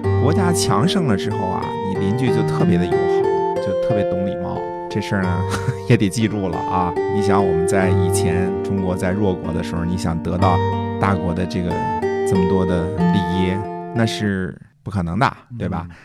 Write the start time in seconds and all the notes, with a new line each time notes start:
Already playing: A#3
0.03 G2 G4
0.36 A#3
0.67 D#4
1.31 A4
1.62 A#4
1.95 D3 G4
2.27 D#3 G4
2.59 F3 F4
2.91 G4
3.24 A4
3.56 C5
3.90 F4
4.55 A4
4.90 A4
5.22 G2 A#4
6.21 D4
6.53 A4
6.96 G4
7.18 D4
7.39 F4
7.82 G2 G4
8.14 A#3
8.47 D4
8.77 A#4
9.12 D4
9.44 A#3
9.76 D4
10.38 G2 A#4
10.72 A#3
11.05 D#4
11.37 D#4
11.70 A4
12.02 G4
12.35 A#4
12.68 D#4
12.97 F3 A4
13.32 F4
13.64 F4
13.96 F4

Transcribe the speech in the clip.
国家强盛了之后啊，你邻居就特别的友好，就特别懂礼貌。这事儿呢也得记住了啊！你想我们在以前中国在弱国的时候，你想得到大国的这个这么多的礼仪，那是不可能的，对吧？